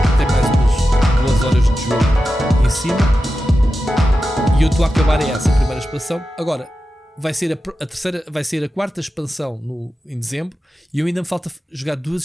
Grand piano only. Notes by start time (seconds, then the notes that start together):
Already playing: G#4 A4 E5 F#5
0.19 G#4 A4 E5 G#5
0.29 G#4 A4 E5 F#5
0.43 G#4 A4 E5 G#5
0.54 G#4 A4 E5 F#5
0.92 G#4 A4 E5 F#5
1.91 A4 C#5 D5 E5
2.15 A4 C#5 D5 F#5
2.26 A4 C#5 D5 E5
2.40 A4 C#5 D5 F#5
2.51 A4 C#5 D5
2.89 A4 C#5 D5 E5
3.87 G#4 A4 E5 F#5
4.12 G#4 A4 E5 G#5
4.23 G#4 A4 E5 F#5
4.37 G#4 A4 E5 G#5
4.47 E5 F#5
4.96 G#4 A4 E5 G#5
5.10 G#4 A4 E5 F#5
5.46 G#4 A4 E5 F#5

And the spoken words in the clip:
que tem mais umas boas horas de jogo em cima. E eu estou a acabar é essa primeira expansão. Agora, vai ser a, a, terceira, vai ser a quarta expansão no, em dezembro e eu ainda me falta jogar duas